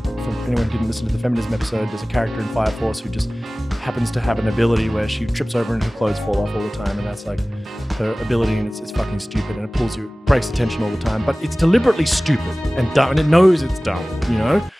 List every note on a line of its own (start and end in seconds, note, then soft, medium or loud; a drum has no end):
0.04 0.26 A#1 loud
0.04 2.10 A#2 medium
0.04 2.10 A#3 medium
0.04 2.10 C#4 medium
0.04 2.11 D#4 medium
0.04 2.11 G#4 medium
0.04 2.11 C5 medium
0.04 muted clean electric guitar stroke soft
0.04 kick loud
0.04 closed hi-hat medium
0.18 0.30 C#4 medium
0.18 0.30 D#4 medium
0.18 0.31 G#4 medium
0.18 0.32 C#5 medium
0.30 0.53 A#1 loud
0.30 0.43 C#4 medium
0.30 0.44 D#4 medium
0.30 0.44 G#4 medium
0.30 0.43 C5 medium
0.30 open hi-hat medium
0.44 muted clean electric guitar stroke soft
0.44 closed hi-hat soft
0.56 0.83 D#2 medium
0.56 muted clean electric guitar stroke soft
0.56 kick loud
0.56 snare loud
0.56 clap medium
0.56 closed hi-hat medium
0.70 0.82 C#4 medium
0.70 0.82 D#4 medium
0.70 0.83 G#4 medium
0.70 0.83 C#5 medium
0.83 1.05 C#2 medium
0.83 muted clean electric guitar stroke soft
0.83 open hi-hat medium
0.96 muted clean electric guitar stroke medium
0.96 closed hi-hat soft
1.09 1.20 A#2 medium
1.09 kick loud
1.09 closed hi-hat medium
1.23 muted clean electric guitar stroke soft
1.35 1.47 A#1 medium
1.35 1.51 C#4 medium
1.35 1.49 D#4 medium
1.35 1.48 G#4 medium
1.35 1.48 C5 medium
1.35 open hi-hat medium
1.49 1.60 A#1 medium
1.49 muted clean electric guitar stroke soft
1.49 snare soft
1.49 closed hi-hat soft
1.61 muted clean electric guitar stroke soft
1.61 kick loud
1.61 snare loud
1.61 clap medium
1.61 closed hi-hat medium
1.74 1.86 A#2 medium
1.74 1.87 C#4 medium
1.74 1.88 D#4 medium
1.74 1.88 G#4 medium
1.74 1.89 C5 medium
1.88 2.01 C#4 soft
1.88 2.01 D#4 medium
1.88 2.00 G#4 medium
1.88 2.01 C#5 medium
1.88 open hi-hat medium
2.01 2.14 A1 medium
2.01 muted clean electric guitar stroke soft
2.01 closed hi-hat medium
2.13 2.36 A#1 medium
2.13 4.19 A#2 medium
2.13 4.20 A#3 medium
2.13 4.20 C#4 medium
2.13 4.20 F4 medium
2.13 4.21 G4 medium
2.13 4.21 C5 medium
2.13 muted clean electric guitar stroke soft
2.13 kick loud
2.13 closed hi-hat medium
2.26 2.37 C#4 medium
2.26 2.39 F4 medium
2.26 2.39 G4 medium
2.26 2.40 C#5 medium
2.39 2.52 C#4 medium
2.39 2.52 F4 medium
2.39 2.51 G4 medium
2.39 2.51 C5 medium
2.39 open hi-hat medium
2.52 2.64 A#1 medium
2.52 muted clean electric guitar stroke soft
2.52 closed hi-hat soft
2.65 muted clean electric guitar stroke soft
2.65 kick loud
2.65 snare loud
2.65 clap medium
2.65 closed hi-hat medium
2.78 2.91 C#2 medium
2.78 2.90 C#4 medium
2.78 2.90 F4 medium
2.78 2.91 G4 medium
2.78 2.92 C#5 medium
2.91 muted clean electric guitar stroke soft
2.91 open hi-hat medium
3.03 3.17 A#1 medium
3.03 muted clean electric guitar stroke soft
3.03 closed hi-hat soft
3.19 3.41 A#2 medium
3.19 kick loud
3.19 closed hi-hat medium
3.30 muted clean electric guitar stroke medium
3.43 3.60 C#4 medium
3.43 3.56 F4 medium
3.43 3.56 G4 medium
3.43 3.55 C5 medium
3.43 open hi-hat medium
3.56 3.69 C#2 medium
3.56 muted clean electric guitar stroke soft
3.56 closed hi-hat medium
3.70 muted clean electric guitar stroke soft
3.70 kick loud
3.70 snare loud
3.70 clap medium
3.70 closed hi-hat medium
3.83 3.95 C#4 medium
3.83 3.96 F4 medium
3.83 3.96 G4 medium
3.83 3.98 C5 medium
3.96 4.19 A1 medium
3.96 4.09 C#4 medium
3.96 4.09 F4 medium
3.96 4.09 G4 medium
3.96 4.08 C#5 medium
3.96 open hi-hat medium
4.09 muted clean electric guitar stroke medium
4.09 closed hi-hat medium
4.22 4.46 A#1 loud
4.22 6.30 A#2 medium
4.22 6.30 A#3 medium
4.22 6.30 C#4 medium
4.22 6.30 F4 medium
4.22 6.30 G4 medium
4.22 muted clean electric guitar stroke soft
4.22 kick loud
4.22 closed hi-hat medium
4.27 5.54 C5 medium
4.36 4.47 C#4 medium
4.36 4.48 F4 medium
4.36 4.49 G4 medium
4.36 4.50 C#5 medium
4.49 4.72 A#1 medium
4.49 4.62 C#4 medium
4.49 4.62 F4 medium
4.49 4.62 G4 medium
4.49 4.62 C5 medium
4.49 open hi-hat medium
4.63 muted clean electric guitar stroke soft
4.63 closed hi-hat soft
4.76 4.98 D#2 loud
4.76 muted clean electric guitar stroke soft
4.76 kick loud
4.76 snare loud
4.76 clap medium
4.76 closed hi-hat medium
4.89 5.02 C#4 medium
4.89 5.02 F4 medium
4.89 5.03 G4 medium
4.89 5.04 C#5 medium
5.03 5.24 C#2 medium
5.03 muted clean electric guitar stroke soft
5.03 open hi-hat medium
5.16 muted clean electric guitar stroke soft
5.16 closed hi-hat soft
5.28 5.50 A#2 medium
5.28 kick loud
5.28 closed hi-hat medium
5.42 muted clean electric guitar stroke soft
5.54 5.70 C#4 medium
5.54 5.67 F4 medium
5.54 5.67 G4 medium
5.54 5.66 C5 medium
5.54 open hi-hat medium
5.67 5.79 A#1 medium
5.67 muted clean electric guitar stroke medium
5.67 closed hi-hat medium
5.80 muted clean electric guitar stroke soft
5.80 kick loud
5.80 snare loud
5.80 clap medium
5.80 closed hi-hat medium
5.94 6.08 A#4 soft
5.94 6.07 C#5 medium
5.94 muted clean electric guitar stroke soft
6.06 6.29 G1 loud
6.06 6.23 C#4 medium
6.06 6.20 F4 medium
6.06 6.20 G4 medium
6.06 6.20 C#5 medium
6.06 6.20 F5 medium
6.06 open hi-hat medium
6.20 6.46 D#5 medium
6.20 6.46 G5 medium
6.20 muted clean electric guitar stroke soft
6.20 closed hi-hat soft
6.32 6.55 G#1 medium
6.32 8.39 G#3 medium
6.32 8.39 D#4 medium
6.32 8.40 F#4 medium
6.32 8.40 A#4 medium
6.32 8.40 C5 medium
6.32 muted clean electric guitar stroke soft
6.32 kick loud
6.32 closed hi-hat medium
6.46 6.58 G#3 medium
6.46 6.58 D#4 medium
6.46 6.59 F#4 medium
6.46 6.60 D#5 medium
6.59 6.72 G#3 medium
6.59 6.72 D#4 medium
6.59 6.72 F#4 medium
6.59 6.72 C5 medium
6.59 open hi-hat medium
6.73 6.84 G#1 medium
6.73 muted clean electric guitar stroke soft
6.73 closed hi-hat soft
6.86 muted clean electric guitar stroke soft
6.86 kick loud
6.86 snare loud
6.86 clap medium
6.86 closed hi-hat medium
6.99 7.10 A#1 medium
6.99 7.12 G#3 medium
6.99 7.12 D#4 medium
6.99 7.12 F#4 medium
6.99 7.14 D#5 medium
7.13 muted clean electric guitar stroke soft
7.13 open hi-hat medium
7.25 7.37 G#1 medium
7.25 muted clean electric guitar stroke soft
7.25 closed hi-hat soft
7.38 7.60 G#2 medium
7.38 kick loud
7.38 closed hi-hat medium
7.52 muted clean electric guitar stroke medium
7.64 7.81 G#3 medium
7.64 7.77 D#4 medium
7.64 7.77 F#4 medium
7.64 7.76 C5 medium
7.64 open hi-hat medium
7.77 7.89 C2 medium
7.77 muted clean electric guitar stroke soft
7.77 snare soft
7.77 closed hi-hat soft
7.90 muted clean electric guitar stroke soft
7.90 kick loud
7.90 snare medium
7.90 clap medium
7.90 closed hi-hat medium
8.04 8.15 G#3 medium
8.04 8.16 D#4 medium
8.04 8.16 F#4 medium
8.04 8.18 C5 medium
8.16 8.39 G1 medium
8.16 8.29 G#3 medium
8.16 8.29 D#4 medium
8.16 8.29 F#4 medium
8.16 8.29 D#5 medium
8.16 open hi-hat medium
8.30 muted clean electric guitar stroke soft
8.30 closed hi-hat soft
8.42 8.61 G#1 medium
8.42 8.60 G#3 medium
8.42 8.62 G#3 medium
8.42 8.61 D#4 medium
8.42 8.61 F#4 medium
8.42 8.61 D#5 medium
8.42 8.62 D#5 medium
8.42 kick loud
8.42 snare loud
8.42 crash medium
8.94 9.14 G#1 medium
8.94 9.14 G#3 medium
8.94 9.14 D#4 medium
8.94 9.13 F#4 medium
8.94 9.13 D#5 medium
8.94 kick loud
8.94 snare loud
9.35 9.53 G#1 medium
9.35 9.53 G#3 medium
9.35 9.53 D#4 medium
9.35 9.54 F#4 medium
9.35 9.54 C5 medium
9.35 kick loud
9.35 snare loud
9.74 9.93 G#1 medium
9.74 9.93 G#3 medium
9.74 9.93 D#4 medium
9.74 9.93 F#4 medium
9.74 9.92 C5 medium
9.74 kick medium
9.74 snare loud
10.27 10.46 G#1 loud
10.27 10.45 G#3 medium
10.27 10.45 G#3 loud
10.27 10.45 D#4 loud
10.27 10.45 D#4 medium
10.27 10.46 F#4 medium
10.27 10.46 D#5 medium
10.27 10.46 D#5 loud
10.27 kick loud
10.27 snare medium
10.27 crash medium
10.53 10.76 E1 loud
10.53 12.60 E3 medium
10.53 12.60 B3 medium
10.53 12.61 D#4 medium
10.53 14.19 D#4 medium
10.53 12.61 F#4 medium
10.53 10.61 G4 medium
10.53 14.19 D#5 medium
10.53 muted clean electric guitar stroke soft
10.53 kick loud
10.53 crash medium
10.62 12.64 G#4 medium
10.66 10.78 B3 medium
10.66 10.78 D#4 medium
10.66 10.79 G#4 medium
10.66 10.80 C#5 medium
10.79 10.92 B3 medium
10.79 10.93 D#4 medium
10.79 10.93 G#4 medium
10.79 10.92 B4 medium
10.79 open hi-hat medium
10.93 11.05 E1 medium
10.93 muted clean electric guitar stroke soft
10.93 closed hi-hat soft
11.06 muted clean electric guitar stroke soft
11.06 kick loud
11.06 snare loud
11.06 clap medium
11.06 closed hi-hat medium
11.19 11.31 E2 medium
11.19 11.32 B3 medium
11.19 11.33 D#4 medium
11.19 11.33 G#4 medium
11.19 11.34 C#5 medium
11.33 muted clean electric guitar stroke soft
11.33 open hi-hat medium
11.46 11.57 D#2 medium
11.46 muted clean electric guitar stroke soft
11.46 closed hi-hat soft
11.59 muted fingered electric bass stroke soft
11.59 muted clean electric guitar stroke soft
11.59 kick loud
11.59 closed hi-hat medium
11.73 11.84 E2 loud
11.73 11.85 B3 medium
11.73 11.85 D#4 medium
11.73 11.86 G#4 medium
11.73 11.86 B4 loud
11.86 11.98 B3 medium
11.86 11.99 D#4 medium
11.86 11.98 G#4 medium
11.86 11.97 B4 medium
11.86 open hi-hat medium
11.99 12.10 D#2 loud
11.99 muted clean electric guitar stroke soft
11.99 snare soft
11.99 closed hi-hat soft
12.12 12.23 E2 medium
12.12 muted clean electric guitar stroke soft
12.12 kick loud
12.12 snare loud
12.12 clap medium
12.12 closed hi-hat medium
12.25 12.37 B3 medium
12.25 12.37 D#4 medium
12.25 12.38 G#4 medium
12.25 12.39 B4 medium
12.38 12.49 E2 medium
12.38 12.51 B3 medium
12.38 12.51 D#4 medium
12.38 12.51 G#4 medium
12.38 12.51 C#5 medium
12.38 open hi-hat medium
12.51 12.63 D#1 medium
12.51 muted clean electric guitar stroke soft
12.51 closed hi-hat medium
12.63 12.86 E1 medium
12.63 13.93 E3 medium
12.63 13.93 B3 medium
12.63 13.93 D#4 medium
12.63 13.94 F#4 medium
12.63 13.94 G#4 medium
12.63 muted clean electric guitar stroke soft
12.63 kick loud
12.63 closed hi-hat medium
12.78 12.88 B3 medium
12.78 12.89 D#4 medium
12.78 12.89 G#4 medium
12.78 12.91 C#5 loud
12.89 13.03 B3 medium
12.89 13.02 D#4 medium
12.89 13.02 G#4 medium
12.89 13.01 B4 medium
12.89 open hi-hat medium
13.03 13.15 E1 medium
13.03 muted clean electric guitar stroke soft
13.03 closed hi-hat soft
13.17 muted clean electric guitar stroke soft
13.17 kick loud
13.17 snare loud
13.17 clap medium
13.17 closed hi-hat medium
13.29 13.42 E2 medium
13.29 13.43 B3 medium
13.29 13.43 D#4 medium
13.29 13.43 G#4 medium
13.29 13.44 C#5 medium
13.44 muted clean electric guitar stroke soft
13.44 open hi-hat medium
13.56 13.68 D#2 medium
13.56 muted clean electric guitar stroke soft
13.56 closed hi-hat soft
13.69 kick loud
13.69 closed hi-hat medium
13.82 13.95 E2 loud
13.82 muted clean electric guitar stroke soft
13.95 14.69 E3 medium
13.95 14.11 B3 medium
13.95 14.69 B3 medium
13.95 14.08 D#4 medium
13.95 14.69 D#4 medium
13.95 14.69 F#4 medium
13.95 14.07 G#4 medium
13.95 14.69 A#4 medium
13.95 14.06 B4 medium
13.95 open hi-hat medium
14.08 14.21 C#2 medium
14.08 muted clean electric guitar stroke soft
14.08 closed hi-hat soft
14.21 14.44 D#2 medium
14.21 14.69 G#4 medium
14.21 14.69 G#5 loud
14.21 muted clean electric guitar stroke soft
14.21 kick loud
14.21 snare loud
14.21 clap medium
14.21 closed hi-hat medium
14.33 14.46 B3 medium
14.33 14.46 D#4 medium
14.33 14.46 G#4 medium
14.33 14.48 B4 medium
14.47 14.69 F1 loud
14.47 14.60 B3 medium
14.47 14.60 D#4 medium
14.47 14.59 G#4 medium
14.47 14.60 C#5 medium
14.47 open hi-hat medium
14.60 muted clean electric guitar stroke medium
14.60 closed hi-hat soft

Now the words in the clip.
from anyone who didn't listen to the feminism episode, there's a character in Fire Force who just happens to have an ability where she trips over and her clothes fall off all the time, and that's like her ability, and it's it's fucking stupid, and it pulls you, breaks attention all the time. But it's deliberately stupid and dumb, and it knows it's dumb, you know,